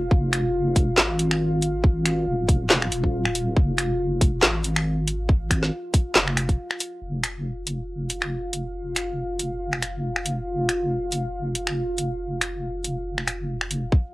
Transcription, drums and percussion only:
0.11 kick loud
0.33 finger snap medium
0.33 closed hi-hat medium
0.76 kick loud
0.76 closed hi-hat medium
0.98 snare loud
0.98 clap medium
1.19 closed hi-hat medium
1.31 finger snap medium
1.62 closed hi-hat medium
1.84 kick loud
2.06 finger snap medium
2.06 closed hi-hat medium
2.48 kick loud
2.48 closed hi-hat medium
2.70 snare loud
2.70 clap medium
2.82 finger snap medium
2.92 closed hi-hat medium
3.04 kick medium
3.25 finger snap medium
3.35 closed hi-hat medium
3.56 kick loud
3.78 finger snap medium
3.78 closed hi-hat medium
4.21 kick loud
4.21 closed hi-hat medium
4.43 snare loud
4.43 clap medium
4.64 closed hi-hat medium
4.76 finger snap medium
5.08 closed hi-hat medium
5.29 kick loud
5.51 finger snap medium
5.51 kick medium
5.51 closed hi-hat medium
5.63 snare soft
5.94 kick loud
5.94 closed hi-hat medium
6.16 snare loud
6.16 clap medium
6.28 finger snap medium
6.37 finger snap medium
6.37 closed hi-hat medium
6.49 kick medium
6.49 closed hi-hat soft
6.71 finger snap medium
6.80 closed hi-hat medium
7.24 finger snap medium
7.24 closed hi-hat medium
7.67 closed hi-hat medium
8.10 closed hi-hat medium
8.22 finger snap medium
8.53 closed hi-hat medium
8.96 finger snap medium
8.96 closed hi-hat medium
9.39 closed hi-hat medium
9.73 finger snap soft
9.82 finger snap medium
9.82 closed hi-hat medium
10.16 finger snap soft
10.26 closed hi-hat medium
10.69 finger snap medium
10.69 closed hi-hat medium
11.12 closed hi-hat medium
11.55 closed hi-hat medium
11.67 finger snap medium
11.98 closed hi-hat medium
12.41 finger snap medium
12.41 closed hi-hat medium
12.84 closed hi-hat medium
13.18 finger snap soft
13.28 finger snap medium
13.28 closed hi-hat medium
13.61 finger snap medium
13.71 closed hi-hat medium
13.92 kick loud

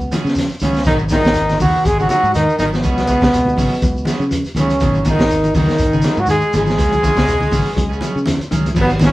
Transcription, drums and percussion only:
0.00 shekere soft
0.12 closed hi-hat medium
0.12 high conga loud
0.12 shekere medium
0.26 snare soft
0.26 shekere soft
0.35 closed hi-hat medium
0.35 shekere loud
0.39 snare soft
0.48 closed hi-hat soft
0.48 shekere soft
0.59 closed hi-hat medium
0.59 high conga medium
0.59 low conga medium
0.59 shekere medium
0.73 snare soft
0.73 closed hi-hat soft
0.73 shekere soft
0.84 kick medium
0.84 closed hi-hat medium
0.84 shekere medium
0.98 shekere soft
1.09 kick medium
1.09 snare soft
1.09 closed hi-hat soft
1.09 high conga loud
1.09 shekere medium
1.24 kick medium
1.24 snare medium
1.24 closed hi-hat soft
1.24 high conga soft
1.24 low conga medium
1.24 shekere soft
1.34 closed hi-hat medium
1.34 shekere loud
1.49 snare soft
1.49 closed hi-hat soft
1.49 high conga medium
1.49 shekere soft
1.60 kick medium
1.60 open hi-hat medium
1.60 high conga medium
1.60 low conga medium
1.60 shekere medium
1.75 shekere soft
1.85 kick medium
1.85 closed hi-hat medium
1.85 high conga soft
1.85 shekere medium
1.99 shekere soft
2.09 closed hi-hat soft
2.09 high conga loud
2.09 shekere medium
2.24 shekere soft
2.34 closed hi-hat medium
2.34 shekere medium
2.49 shekere soft
2.59 closed hi-hat medium
2.59 high conga medium
2.59 low conga medium
2.59 shekere medium
2.73 snare soft
2.73 shekere soft
2.83 kick medium
2.83 closed hi-hat medium
2.83 shekere medium
2.97 snare soft
2.97 closed hi-hat soft
2.97 shekere soft
3.07 kick medium
3.07 closed hi-hat soft
3.07 high conga loud
3.07 shekere medium
3.21 kick medium
3.21 snare medium
3.21 closed hi-hat soft
3.21 high conga soft
3.21 low conga medium
3.21 shekere soft
3.34 closed hi-hat medium
3.34 shekere medium
3.45 high conga medium
3.45 shekere soft
3.57 kick medium
3.57 open hi-hat medium
3.57 low conga medium
3.57 shekere medium
3.74 shekere soft
3.82 kick medium
3.82 closed hi-hat medium
3.82 shekere medium
3.97 shekere soft
4.05 snare soft
4.05 closed hi-hat medium
4.05 high conga medium
4.05 shekere medium
4.21 shekere soft
4.31 closed hi-hat medium
4.31 shekere medium
4.45 closed hi-hat soft
4.45 shekere soft
4.56 closed hi-hat medium
4.56 high conga medium
4.56 low conga medium
4.56 shekere medium
4.69 closed hi-hat soft
4.69 shekere soft
4.80 kick medium
4.80 closed hi-hat medium
4.80 high conga soft
4.80 shekere medium
4.94 high conga medium
4.94 shekere soft
5.05 kick medium
5.05 closed hi-hat medium
5.05 high conga loud
5.05 shekere medium
5.19 kick medium
5.19 snare medium
5.19 closed hi-hat soft
5.19 high conga soft
5.19 low conga medium
5.19 shekere soft
5.29 closed hi-hat medium
5.29 shekere medium
5.44 closed hi-hat soft
5.44 high conga medium
5.44 shekere soft
5.55 kick medium
5.55 open hi-hat medium
5.55 high conga medium
5.55 low conga medium
5.55 shekere medium
5.69 snare soft
5.69 shekere soft
5.78 kick medium
5.78 closed hi-hat medium
5.78 high conga soft
5.78 shekere medium
5.93 shekere soft
6.02 snare soft
6.02 closed hi-hat medium
6.02 high conga loud
6.02 shekere medium
6.16 shekere soft
6.26 closed hi-hat medium
6.26 shekere medium
6.41 shekere soft
6.53 closed hi-hat medium
6.53 high conga medium
6.53 low conga medium
6.53 shekere medium
6.66 snare soft
6.66 shekere soft
6.79 kick medium
6.79 closed hi-hat medium
6.79 shekere medium
6.92 closed hi-hat soft
6.92 high conga medium
6.92 shekere soft
7.03 kick medium
7.03 closed hi-hat soft
7.03 high conga medium
7.03 shekere medium
7.16 kick medium
7.16 snare medium
7.16 closed hi-hat soft
7.16 shekere soft
7.27 closed hi-hat medium
7.27 shekere medium
7.41 high conga medium
7.41 shekere soft
7.51 kick medium
7.51 open hi-hat medium
7.51 high conga medium
7.51 low conga medium
7.51 shekere medium
7.66 shekere soft
7.77 kick medium
7.77 closed hi-hat medium
7.77 high conga soft
7.77 shekere medium
7.92 shekere soft
8.01 closed hi-hat medium
8.01 high conga medium
8.01 shekere medium
8.17 shekere soft
8.26 snare soft
8.26 closed hi-hat medium
8.26 high conga loud
8.26 shekere medium
8.35 high conga medium
8.41 closed hi-hat soft
8.41 shekere soft
8.51 closed hi-hat medium
8.51 low conga medium
8.51 shekere medium
8.66 closed hi-hat soft
8.66 low conga medium
8.66 shekere soft
8.75 kick medium
8.75 crash medium
8.75 high conga soft
8.75 shekere medium
8.89 closed hi-hat soft
8.89 shekere soft
8.99 kick medium
8.99 snare medium
8.99 closed hi-hat medium
8.99 high conga loud
8.99 shekere medium

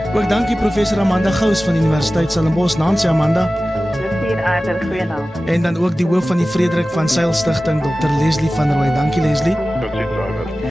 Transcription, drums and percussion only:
0.05 shaker soft
0.23 shaker soft
0.40 shaker medium
0.58 shaker soft
0.75 shaker soft
0.93 shaker soft
1.10 shaker medium
1.28 high tom medium
1.28 shaker soft
1.46 shaker soft
1.64 shaker soft
1.81 shaker medium
1.99 shaker soft
2.17 shaker soft
2.35 shaker soft
2.52 high tom medium
2.52 shaker medium
2.70 shaker soft
2.88 shaker soft
3.05 shaker soft
3.23 shaker medium
3.40 shaker soft
3.58 shaker soft
3.76 shaker soft
3.94 shaker medium
4.11 high tom medium
4.11 shaker soft
4.29 shaker soft
4.47 shaker soft
4.64 shaker medium
4.82 high tom medium
4.82 shaker soft
4.99 shaker soft
5.17 shaker soft
5.35 shaker medium
5.52 high tom soft
5.52 shaker soft

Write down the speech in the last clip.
Ook dankie professor Amanda Gous van die Universiteit Stellenbosch. Nancy Amanda. Plesier Iver, goeienaand. En dan ook die hoof van die Frederik van Sail Stichting, Dr Leslie van Rooi. Dankie Leslie. Totsiens Iver.